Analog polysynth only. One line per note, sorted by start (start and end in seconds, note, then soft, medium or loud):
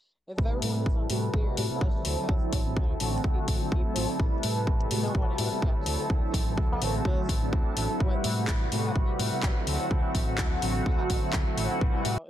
0.38 0.72 C3 medium
0.38 0.72 G3 medium
0.38 0.72 A3 medium
0.38 0.72 E4 medium
0.38 0.72 B4 medium
0.75 1.07 C3 medium
0.75 1.07 G3 medium
0.75 1.08 A3 medium
0.75 1.08 E4 medium
0.75 1.08 B4 medium
1.10 1.31 C3 loud
1.10 1.31 G3 medium
1.10 1.31 A3 medium
1.10 1.31 B3 medium
1.10 1.32 F#4 loud
1.34 1.67 C3 loud
1.34 1.67 G3 medium
1.34 1.67 A3 medium
1.34 1.67 F#4 loud
1.34 1.67 B4 medium
1.70 1.91 C3 loud
1.70 1.91 G3 medium
1.70 1.91 A3 medium
1.70 1.91 B3 medium
1.70 1.91 E4 loud
1.94 2.26 D3 medium
1.94 2.26 F#3 medium
1.94 2.27 A3 medium
1.94 2.27 C4 medium
1.94 2.27 E4 medium
2.29 2.62 D3 medium
2.29 2.62 F#3 medium
2.29 2.62 A3 medium
2.29 2.62 C4 medium
2.29 2.63 E4 medium
2.65 2.98 D3 medium
2.65 2.98 F#3 medium
2.65 2.98 A3 medium
2.65 2.98 C4 medium
2.65 2.98 E4 medium
3.00 3.21 D3 loud
3.00 3.22 F#3 medium
3.00 3.22 A3 medium
3.00 3.22 C4 medium
3.00 3.22 F#4 loud
3.24 3.57 D3 medium
3.24 3.57 F#3 medium
3.24 3.58 A3 medium
3.24 3.58 C4 medium
3.24 3.58 F#4 loud
3.60 3.81 D3 loud
3.60 3.81 F#3 medium
3.60 3.81 A3 medium
3.60 3.81 C4 medium
3.60 3.82 E4 loud
3.84 4.17 D3 medium
3.84 4.17 F#3 medium
3.84 4.17 A3 medium
3.84 4.17 C4 medium
3.84 4.17 E4 medium
4.19 4.53 C3 medium
4.19 4.53 G3 medium
4.19 4.53 A3 medium
4.19 4.53 E4 medium
4.19 4.53 B4 medium
4.55 4.88 C3 medium
4.55 4.88 G3 medium
4.55 4.88 A3 medium
4.55 4.88 E4 medium
4.55 4.88 B4 medium
4.91 5.12 C3 loud
4.91 5.12 G3 medium
4.91 5.12 A3 medium
4.91 5.12 B3 medium
4.91 5.12 F#4 loud
5.15 5.48 C3 medium
5.15 5.48 G3 medium
5.15 5.48 A3 medium
5.15 5.48 F#4 loud
5.15 5.48 B4 medium
5.50 5.72 C3 loud
5.50 5.72 G3 medium
5.50 5.72 A3 medium
5.50 5.72 B3 medium
5.50 5.72 E4 loud
5.74 6.07 D3 medium
5.74 6.07 F#3 medium
5.74 6.07 A3 medium
5.74 6.07 C4 medium
5.74 6.08 E4 medium
6.09 6.43 D3 medium
6.09 6.43 F#3 medium
6.09 6.43 A3 medium
6.09 6.43 C4 medium
6.09 6.43 E4 medium
6.45 6.78 D3 medium
6.45 6.79 F#3 medium
6.45 6.79 A3 medium
6.45 6.79 C4 medium
6.45 6.79 E4 medium
6.81 7.02 D3 loud
6.81 7.02 F#3 medium
6.81 7.02 A3 medium
6.81 7.03 C4 medium
6.81 7.03 F#4 loud
7.04 7.38 D3 medium
7.04 7.38 F#3 medium
7.04 7.38 A3 medium
7.04 7.38 C4 medium
7.04 7.38 F#4 loud
7.41 7.86 D3 medium
7.41 7.86 F#3 medium
7.41 7.86 A3 medium
7.41 7.86 C4 medium
7.41 7.86 D4 medium
7.88 7.99 D3 medium
7.88 7.99 F#3 medium
7.88 7.99 A3 medium
7.88 7.99 C4 medium
7.88 7.99 E4 medium
8.00 8.34 C3 medium
8.00 8.34 G3 medium
8.00 8.34 A3 medium
8.00 8.34 E4 loud
8.00 8.34 B4 medium
8.37 8.69 C3 medium
8.37 8.69 G3 medium
8.37 8.70 A3 medium
8.37 8.70 E4 medium
8.37 8.70 B4 medium
8.72 8.93 C3 medium
8.72 8.93 G3 medium
8.72 8.93 A3 medium
8.72 8.93 B3 medium
8.72 8.94 F#4 loud
8.96 9.29 C3 medium
8.96 9.29 G3 medium
8.96 9.29 A3 medium
8.96 9.29 F#4 loud
8.96 9.29 B4 medium
9.32 9.53 C3 loud
9.32 9.53 G3 medium
9.32 9.53 A3 medium
9.32 9.53 B3 medium
9.32 9.53 E4 loud
9.55 9.88 D3 medium
9.55 9.88 F#3 medium
9.55 9.88 A3 medium
9.55 9.89 C4 medium
9.55 9.89 E4 medium
9.91 10.24 D3 medium
9.91 10.24 F#3 medium
9.91 10.24 A3 medium
9.91 10.24 C4 medium
9.91 10.24 E4 medium
10.27 10.60 D3 medium
10.27 10.60 F#3 medium
10.27 10.60 A3 medium
10.27 10.60 C4 medium
10.27 10.60 E4 medium
10.62 10.83 D3 loud
10.62 10.84 F#3 medium
10.62 10.84 A3 medium
10.62 10.84 C4 medium
10.62 10.84 F#4 loud
10.86 11.20 D3 medium
10.86 11.20 F#3 medium
10.86 11.20 A3 medium
10.86 11.20 C4 medium
10.86 11.20 F#4 loud
11.22 11.43 D3 loud
11.22 11.43 F#3 medium
11.22 11.43 A3 medium
11.22 11.43 C4 medium
11.22 11.43 E4 loud
11.46 11.79 D3 medium
11.46 11.79 F#3 medium
11.46 11.79 A3 medium
11.46 11.79 C4 medium
11.46 11.79 E4 medium
11.81 12.14 C3 medium
11.81 12.15 G3 medium
11.81 12.15 A3 medium
11.81 12.15 E4 loud
11.81 12.15 B4 medium